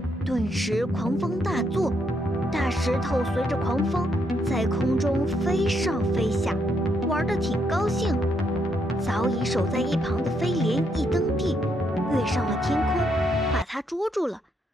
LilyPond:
<<
  \new Staff \with { instrumentName = "Soft synth lead" } { \time 4/4 \key e \dorian \tempo 4 = 88 r1 | r1 | r1 | r1 |
a'8 cis''4 a''8 fis''4 e''4 | }
  \new Staff \with { instrumentName = "Analog synth pad" } { \clef bass \time 4/4 \key e \dorian <e g b g'>1~ | <e g b g'>1~ | <e g b g'>1~ | <e g b g'>1 |
<cis d a fis'>1 | }
  \new Staff \with { instrumentName = "Analog synth bass" } { \clef bass \time 4/4 \key e \dorian e,16 g,16 e,16 g,16 b,16 g,16 g16 b,16 g,16 b16 b,16 e,16 b,16 g,16 b,16 e,16 | e,16 g,16 e,16 g,16 b,16 g,16 g16 b,16 g,16 b16 b,16 e,16 b,16 g,16 b,16 e,16 | e,16 g,16 e,16 g,16 b,16 g,16 g16 b,16 g,16 b16 b,16 e,16 b,16 g,16 b,16 e,16 | e,16 g,16 e,16 g,16 b,16 g,16 g16 b,16 g,16 b16 e16 e,16 b,16 b,16 e16 e16 |
d,16 fis,16 d,16 fis,16 a,16 fis,16 fis16 a,16 fis,16 a16 a,16 d,16 a,16 fis,16 a,16 d,16 | }
  \new Staff \with { instrumentName = "Analog synth bass" } { \clef bass \time 4/4 \key e \dorian e,1~ | e,1~ | e,1~ | e,1 |
d,1 | }
>>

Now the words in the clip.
顿时狂风大作，大石头随着狂风在空中飞上飞下，玩得挺高兴。早已守在一旁的飞廉一蹬地，跃上了天空，把他捉住了。